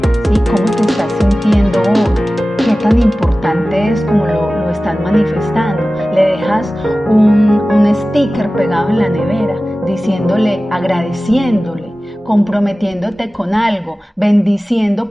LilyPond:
<<
  \new Staff \with { instrumentName = "Felt piano" } { \time 4/4 \key f \phrygian \tempo 4 = 141 bes'8 aes'8 bes'8 aes'2~ aes'8 | bes'8 aes'8 bes'8 c''4. c''8 r8 | bes'8 aes'8 bes'8 aes'2~ aes'8 | bes'8 aes'8 bes'8 c''4. c''8 r8 |
bes'8 aes'8 bes'8 aes'2~ aes'8 | bes'8 aes'8 bes'8 c''4. c''8 r8 | c''2. r4 | r1 | }
  \new Staff \with { instrumentName = "Grand piano" } { \time 4/4 \key f \phrygian bes,8 des8 f8 bes8 des'8 bes4 des8 | bes,8 des8 f8 bes8 des'8 bes4 des8 | ees8 ges8 bes8 ees'8 ees''8 ees'4 ges8 | ees8 ges8 bes8 ees'8 ees''8 ees'4 ges8 |
des8 ges8 bes8 des'8 des''8 des'4 ges8 | des8 ges8 bes8 des'8 bes'8 des'4 ges8 | <c f aes c'>1~ | <c f aes c'>1 | }
  \new Staff \with { instrumentName = "Analog synth pad" } { \clef bass \time 4/4 \key f \phrygian << { <des' bes'>1~ | <des' bes'>1 | <bes ges'>1~ | <bes ges'>1~ |
<bes ges'>1~ | <bes ges'>1 | <f f' aes' c''>1~ | <f f' aes' c''>1 | } \\ { <bes, f>1~ | <bes, f>1 | <ees, ees>1~ | <ees, ees>1 |
<ges, des>1~ | <ges, des>1 | r1 | r1 | } >> }
  \new DrumStaff \with { instrumentName = "Drums" } \drummode { \time 4/4 <hh bd>16 hh16 <hh bd>16 <hh bd>16 hh16 hh16 hh32 hh32 hh32 hh32 <hh sn>16 hh16 hh16 <hh bd>16 hh16 hh16 <hh bd>8 | hh16 hh16 <hh sn>16 <hh bd>16 hh16 hh16 hh8 <hh sn>16 hh16 hh16 <hh bd>16 hh16 hh16 <hh bd>8 | r4 r4 r4 r4 | r4 r4 r4 r4 |
r4 r4 r4 r4 | r4 r4 r4 r4 | r4 r4 r4 r4 | r4 r4 r4 r4 | }
>>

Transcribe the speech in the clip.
¿sí? ¿Cómo te estás sintiendo hoy? ¿Qué tan importante es como lo, lo estás manifestando? Le dejas un, un sticker pegado en la nevera diciéndole, agradeciéndole, comprometiéndote con algo, bendiciendo